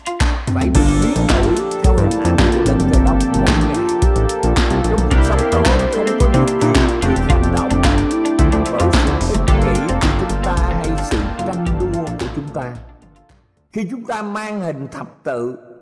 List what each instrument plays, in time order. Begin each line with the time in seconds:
0.06 clean electric guitar F4, closed hi-hat
0.20 clean electric guitar D4, kick, snare, clap, closed hi-hat
0.47 soft synth lead C4, muted clean electric guitar stroke, closed hi-hat, mid tom
0.61 clean electric guitar A3, closed hi-hat, floor tom
0.74 analog synth bass G1, analog polysynth F3 A#3 D4 A4, analog synth pad A#3 G4 G5 A5, soft synth lead D4, kick, closed hi-hat, crash
0.88 closed hi-hat
1.02 closed hi-hat
1.16 analog synth bass A#1, closed hi-hat
1.29 analog synth bass G1, soft synth lead F4, kick, snare, clap, closed hi-hat
1.43 closed hi-hat
1.57 soft synth lead G4, closed hi-hat
1.71 closed hi-hat
1.84 analog synth bass G2, soft synth lead A4, kick, closed hi-hat
1.98 analog synth bass G2, soft synth lead E4, closed hi-hat
2.11 closed hi-hat
2.25 analog synth bass F2, closed hi-hat
2.39 analog synth bass G2, soft synth lead F4, kick, snare, clap, closed hi-hat
2.52 closed hi-hat
2.66 analog synth bass A1, soft synth lead C4, closed hi-hat
2.79 analog synth bass F#1, closed hi-hat
2.93 analog synth bass G1, kick, closed hi-hat
3.07 closed hi-hat
3.21 closed hi-hat
3.34 analog synth bass G1, closed hi-hat
3.47 analog synth bass A1, soft synth lead D4, kick, snare, clap, closed hi-hat
3.61 closed hi-hat
3.75 soft synth lead F4, closed hi-hat
3.89 closed hi-hat
4.02 soft synth lead G4, kick, closed hi-hat
4.16 analog synth bass A1, closed hi-hat
4.29 closed hi-hat
4.43 analog synth bass A#1, soft synth lead F4, closed hi-hat
4.57 kick, snare, clap, closed hi-hat
4.70 analog synth bass C2, closed hi-hat
4.84 analog synth bass A#1, closed hi-hat
4.98 analog synth bass B1, closed hi-hat
5.10 analog synth bass C2, analog polysynth A#3 D4 D#4 G4, clean electric guitar C4, analog synth pad D5 E5 C6, kick, closed hi-hat
5.18 analog polysynth E4
5.25 closed hi-hat
5.39 soft synth lead A#4, muted clean electric guitar stroke, closed hi-hat
5.52 analog synth bass E2, clean electric guitar A#3, closed hi-hat
5.65 analog synth bass C2, clean electric guitar D4, soft synth lead C5, kick, snare, clap, closed hi-hat
5.79 muted clean electric guitar stroke, closed hi-hat
5.93 soft synth lead A4, closed hi-hat
6.07 clean electric guitar C4, closed hi-hat
6.20 analog synth bass C3, soft synth lead G4, kick, closed hi-hat
6.34 analog synth bass C3, clean electric guitar C4, closed hi-hat
6.48 muted clean electric guitar stroke, closed hi-hat
6.61 analog synth bass A#2, clean electric guitar D4, closed hi-hat
6.75 analog synth bass C3, soft synth lead F4, kick, snare, clap, closed hi-hat
6.89 closed hi-hat
7.02 analog synth bass F1, analog polysynth A3 C4 D4 F#4, soft synth lead C4, clean electric guitar F4, analog synth pad A4 D5 G5 D6, closed hi-hat
7.10 analog polysynth G4
7.16 analog synth bass E1, closed hi-hat
7.30 analog synth bass F1, clean electric guitar F4, kick, closed hi-hat
7.44 closed hi-hat
7.57 muted clean electric guitar stroke, closed hi-hat
7.70 analog synth bass F1, clean electric guitar D4, closed hi-hat
7.84 analog synth bass G1, soft synth lead D4, clean electric guitar F4, kick, snare, clap, closed hi-hat
7.98 muted clean electric guitar stroke, closed hi-hat
8.11 soft synth lead E4, closed hi-hat
8.25 clean electric guitar D4, closed hi-hat
8.38 analog synth bass D2, analog polysynth F3 A3 C4 E4, analog synth pad C5 E5, kick, closed hi-hat
8.52 analog synth bass D2, clean electric guitar D4, closed hi-hat
8.66 muted clean electric guitar stroke, closed hi-hat
8.80 analog synth bass F2, clean electric guitar F4, closed hi-hat
8.93 clean electric guitar D4, kick, snare, clap, closed hi-hat
9.07 analog synth bass D2, closed hi-hat
9.21 analog synth bass F1, muted clean electric guitar stroke, open hi-hat
9.34 analog synth bass F#1, clean electric guitar A3, closed hi-hat
9.47 analog synth bass G1, analog polysynth A3 D4 F4 A4, clean electric guitar G4, analog synth pad F5 G5 A5, kick, closed hi-hat
9.54 analog polysynth A#3
9.62 closed hi-hat
9.75 muted clean electric guitar stroke, closed hi-hat
9.89 analog synth bass F1, clean electric guitar C4, closed hi-hat
10.02 analog synth bass G1, clean electric guitar D4, kick, snare, clap, closed hi-hat
10.16 muted clean electric guitar stroke
10.30 analog synth bass G1, closed hi-hat
10.43 clean electric guitar C4, closed hi-hat
10.57 analog synth bass F1, kick, closed hi-hat
10.71 clean electric guitar C4
10.84 analog synth bass G1, muted clean electric guitar stroke, closed hi-hat
10.98 clean electric guitar D4, closed hi-hat
11.12 analog synth bass F1, kick, snare, clap, closed hi-hat
11.39 analog synth bass F#1, clean electric guitar F4, closed hi-hat
11.53 closed hi-hat
11.66 analog synth bass G1, clean electric guitar G4, kick, closed hi-hat
11.80 closed hi-hat
11.94 muted clean electric guitar stroke, closed hi-hat
12.07 analog synth bass A#1, clean electric guitar D4, closed hi-hat
12.20 analog synth bass A1, clean electric guitar F4, kick, snare, clap, closed hi-hat
12.34 muted clean electric guitar stroke
12.48 analog synth bass A1, closed hi-hat
12.62 clean electric guitar D4, closed hi-hat
12.75 analog synth bass A#1, kick, snare, closed hi-hat
12.89 clean electric guitar D4
13.02 analog synth bass G1, muted clean electric guitar stroke, closed hi-hat, high tom
13.16 clean electric guitar F4, closed hi-hat
13.30 analog synth bass G2, clean electric guitar D4, kick, clap, closed hi-hat, mid tom
13.43 mid tom
13.57 analog synth bass D2, muted clean electric guitar stroke, closed hi-hat, floor tom
13.70 analog synth bass F#1, clean electric guitar A#3, closed hi-hat, floor tom